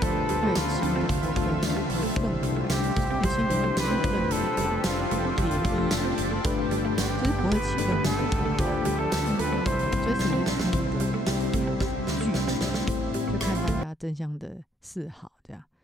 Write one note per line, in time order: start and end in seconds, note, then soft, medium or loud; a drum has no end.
0.02 0.21 D2 loud
0.02 2.14 D3 medium
0.02 0.78 D3 medium
0.02 0.13 F3 medium
0.02 0.86 A3 medium
0.02 2.14 A3 medium
0.02 6.41 C4 medium
0.02 0.86 D4 medium
0.02 0.13 D4 loud
0.02 2.14 F4 medium
0.02 0.86 F4 medium
0.02 0.13 A4 loud
0.02 0.59 A4 loud
0.02 0.86 C5 medium
0.02 2.14 E5 medium
0.02 kick loud
0.02 closed hi-hat medium
0.16 muted clean electric guitar stroke soft
0.29 0.48 D2 loud
0.29 0.37 G3 medium
0.29 closed hi-hat medium
0.42 0.54 F3 medium
0.42 0.51 A3 medium
0.42 0.54 D4 medium
0.42 0.54 A4 medium
0.55 0.75 D2 loud
0.55 1.09 F4 medium
0.55 muted clean electric guitar stroke soft
0.55 snare loud
0.55 closed hi-hat medium
0.55 tambourine medium
0.69 closed hi-hat medium
0.82 1.02 D2 medium
0.82 1.05 F3 loud
0.82 0.90 C4 medium
0.82 1.05 D4 loud
0.82 1.05 A4 loud
0.82 closed hi-hat medium
0.96 1.04 C4 medium
1.09 1.28 D2 loud
1.09 1.17 A3 medium
1.09 1.86 F4 medium
1.09 kick medium
1.09 closed hi-hat medium
1.23 closed hi-hat medium
1.36 1.56 D2 medium
1.36 1.99 A3 medium
1.36 1.99 D4 medium
1.36 2.00 F4 medium
1.36 2.00 A4 medium
1.36 muted clean electric guitar stroke soft
1.36 kick medium
1.36 closed hi-hat medium
1.50 1.57 F3 medium
1.63 1.82 D2 loud
1.63 snare loud
1.63 closed hi-hat medium
1.63 tambourine medium
1.77 1.84 G3 medium
1.90 2.09 B1 medium
1.90 muted clean electric guitar stroke soft
1.90 open hi-hat medium
2.03 2.11 A3 medium
2.16 2.35 C2 loud
2.16 2.93 C3 medium
2.16 4.02 C3 medium
2.16 3.00 G3 medium
2.16 3.00 D4 medium
2.16 6.41 D4 medium
2.16 3.00 E4 medium
2.16 4.02 E4 medium
2.16 8.55 G4 medium
2.16 3.01 C5 medium
2.16 kick loud
2.16 closed hi-hat medium
2.30 muted clean electric guitar stroke soft
2.43 2.62 C2 loud
2.43 2.51 G3 medium
2.43 closed hi-hat medium
2.57 2.64 A3 medium
2.69 2.89 C2 loud
2.69 3.26 G4 loud
2.69 muted clean electric guitar stroke soft
2.69 snare loud
2.69 closed hi-hat medium
2.69 tambourine medium
2.84 closed hi-hat medium
2.97 3.16 C2 medium
2.97 3.04 A3 medium
2.97 kick medium
2.97 closed hi-hat medium
3.11 3.18 C4 medium
3.23 3.43 C2 loud
3.23 3.31 G3 medium
3.23 3.77 C5 loud
3.23 kick medium
3.23 closed hi-hat medium
3.49 3.69 C2 loud
3.49 4.03 G3 medium
3.49 4.03 D4 medium
3.49 4.04 E4 medium
3.49 4.04 C5 medium
3.49 muted clean electric guitar stroke soft
3.49 closed hi-hat medium
3.64 3.72 A3 medium
3.77 3.96 C2 loud
3.77 4.33 B4 loud
3.77 snare loud
3.77 closed hi-hat medium
3.77 tambourine medium
3.91 3.99 C4 medium
4.03 4.42 F1 medium
4.03 6.42 F3 medium
4.03 4.10 G3 medium
4.03 4.90 D4 medium
4.03 4.90 F4 medium
4.03 6.42 A4 medium
4.03 4.90 C5 medium
4.03 muted clean electric guitar stroke soft
4.03 kick loud
4.03 closed hi-hat medium
4.10 4.93 A3 medium
4.18 4.25 A3 medium
4.31 4.85 A4 loud
4.31 closed hi-hat medium
4.44 muted clean electric guitar stroke soft
4.57 4.76 F1 loud
4.57 4.65 G3 medium
4.57 closed hi-hat medium
4.71 4.79 A3 medium
4.84 5.03 F1 loud
4.84 5.34 F4 medium
4.84 muted clean electric guitar stroke soft
4.84 snare loud
4.84 closed hi-hat medium
4.84 tambourine medium
5.11 5.30 F1 loud
5.11 5.19 A3 medium
5.11 closed hi-hat medium
5.25 5.33 C4 medium
5.38 5.57 F1 loud
5.38 5.46 G3 medium
5.38 6.15 F4 medium
5.38 kick medium
5.38 closed hi-hat medium
5.51 closed hi-hat medium
5.64 5.84 F1 loud
5.64 6.27 A3 medium
5.64 6.28 D4 medium
5.64 6.28 F4 medium
5.64 5.71 G4 medium
5.64 muted clean electric guitar stroke soft
5.64 kick medium
5.64 closed hi-hat medium
5.72 6.31 A4 medium
5.78 5.86 A3 medium
5.91 6.11 F1 loud
5.91 snare loud
5.91 closed hi-hat medium
5.91 tambourine medium
6.05 6.13 C4 medium
6.18 6.37 F#1 loud
6.18 muted clean electric guitar stroke soft
6.18 closed hi-hat medium
6.31 6.39 A3 medium
6.44 6.64 G1 loud
6.44 7.21 G2 medium
6.44 7.29 A3 medium
6.44 9.63 A3 medium
6.44 8.57 B3 medium
6.44 7.29 D4 medium
6.44 7.29 G4 medium
6.44 7.29 B4 loud
6.44 kick loud
6.44 closed hi-hat medium
6.58 muted clean electric guitar stroke soft
6.71 6.90 G1 loud
6.71 6.79 G3 medium
6.71 closed hi-hat medium
6.85 6.93 A3 medium
6.98 7.18 G1 loud
6.98 7.54 G4 medium
6.98 muted clean electric guitar stroke soft
6.98 snare loud
6.98 closed hi-hat loud
6.98 tambourine medium
7.25 7.44 G1 loud
7.25 7.33 A3 medium
7.25 kick medium
7.25 closed hi-hat medium
7.39 7.46 B3 medium
7.52 7.71 G1 loud
7.52 7.60 G3 medium
7.52 8.05 B4 loud
7.52 kick medium
7.52 closed hi-hat medium
7.78 7.98 G1 loud
7.78 8.41 A3 medium
7.78 8.41 D4 medium
7.78 8.42 G4 medium
7.78 8.42 B4 medium
7.78 muted clean electric guitar stroke soft
7.78 closed hi-hat medium
7.92 8.00 A3 medium
8.05 8.24 G1 loud
8.05 8.61 A4 medium
8.05 snare loud
8.05 closed hi-hat medium
8.05 tambourine medium
8.19 8.27 B3 medium
8.32 8.51 C#2 medium
8.32 muted clean electric guitar stroke soft
8.32 kick loud
8.32 closed hi-hat medium
8.46 8.53 A3 medium
8.58 8.78 D2 loud
8.58 9.65 D3 medium
8.58 9.35 D3 medium
8.58 8.70 F3 loud
8.58 9.43 A3 medium
8.58 10.71 C4 medium
8.58 8.70 D4 loud
8.58 9.43 D4 medium
8.58 9.65 F4 medium
8.58 9.43 F4 medium
8.58 8.99 G4 loud
8.58 8.70 A4 loud
8.58 9.44 C5 medium
8.58 10.71 E5 medium
8.58 kick loud
8.58 closed hi-hat medium
8.72 muted clean electric guitar stroke soft
8.85 9.05 D2 loud
8.85 8.93 G3 medium
8.85 closed hi-hat medium
8.99 9.11 F3 medium
8.99 9.07 A3 medium
8.99 9.11 D4 medium
8.99 9.41 A4 loud
8.99 9.11 A4 medium
9.12 9.32 D2 medium
9.12 muted clean electric guitar stroke soft
9.12 snare loud
9.12 closed hi-hat loud
9.12 tambourine medium
9.26 closed hi-hat medium
9.39 9.58 D2 loud
9.39 9.62 F3 loud
9.39 9.47 A3 medium
9.39 9.62 D4 loud
9.39 9.62 A4 loud
9.39 9.66 B4 loud
9.39 closed hi-hat medium
9.53 9.61 C4 medium
9.65 9.85 C2 loud
9.65 10.43 C3 medium
9.65 9.87 G3 medium
9.65 9.74 G3 medium
9.65 9.87 C4 medium
9.65 9.88 E4 medium
9.65 10.43 C5 loud
9.65 9.88 C5 medium
9.65 kick medium
9.65 closed hi-hat medium
9.79 closed hi-hat medium
9.92 10.12 C2 loud
9.92 10.56 G3 medium
9.92 10.56 C4 medium
9.92 10.56 E4 medium
9.92 10.56 C5 medium
9.92 muted clean electric guitar stroke soft
9.92 kick medium
9.92 closed hi-hat medium
10.06 10.14 A3 medium
10.19 10.39 C2 loud
10.19 snare medium
10.19 tambourine medium
10.33 10.41 C4 medium
10.46 10.66 B1 medium
10.46 muted clean electric guitar stroke soft
10.46 snare loud
10.60 10.68 A3 medium
10.60 snare loud
10.72 11.12 C2 medium
10.72 11.49 C3 medium
10.72 11.15 G3 medium
10.72 12.85 G3 medium
10.72 12.85 C4 medium
10.72 11.15 C4 medium
10.72 12.85 E4 medium
10.72 11.15 E4 medium
10.72 11.16 C5 medium
10.72 kick loud
10.72 closed hi-hat medium
10.87 muted clean electric guitar stroke soft
11.00 11.08 G3 medium
11.00 closed hi-hat medium
11.14 11.22 A3 medium
11.26 11.47 C2 loud
11.26 12.11 G3 medium
11.26 12.11 C4 medium
11.26 12.11 E4 medium
11.26 12.11 G4 medium
11.26 muted clean electric guitar stroke soft
11.26 snare loud
11.26 closed hi-hat medium
11.40 closed hi-hat soft
11.53 11.73 C3 loud
11.53 11.62 A3 medium
11.53 kick medium
11.53 closed hi-hat medium
11.67 11.75 C4 medium
11.80 12.00 C2 loud
11.80 11.89 G3 medium
11.80 kick medium
11.80 snare medium
12.07 12.27 D2 medium
12.07 muted clean electric guitar stroke soft
12.07 snare medium
12.21 12.29 A3 medium
12.34 12.54 C2 medium
12.34 snare medium
12.47 12.56 C4 medium
12.47 snare medium
12.61 12.80 C2 medium
12.61 muted clean electric guitar stroke soft
12.61 snare medium
12.74 12.82 A3 medium
12.74 snare medium
12.87 13.07 A1 medium
12.87 13.64 A2 medium
12.87 13.71 A3 medium
12.87 13.83 A3 medium
12.87 13.72 C4 medium
12.87 13.83 C4 medium
12.87 13.83 E4 medium
12.87 13.72 E4 medium
12.87 13.72 C5 medium
12.87 kick loud
12.87 closed hi-hat medium
13.01 muted clean electric guitar stroke soft
13.14 13.22 G3 medium
13.14 closed hi-hat medium
13.28 13.38 A1 medium
13.28 13.35 A3 medium
13.41 13.60 A1 medium
13.41 13.57 E4 medium
13.41 muted clean electric guitar stroke soft
13.41 cross-stick loud
13.41 closed hi-hat medium
13.41 tambourine medium
13.55 13.83 F4 medium
13.55 closed hi-hat soft
13.68 13.83 C2 medium
13.68 13.76 A3 medium
13.68 kick medium
13.68 closed hi-hat medium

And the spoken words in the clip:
会心疼或愤怒会有任何的感觉，就是你心里会没有任何一点涟漪。就是不会起任何的波澜，嗯哼，对，就只是看那个剧一样，就看大家真相的示好这样，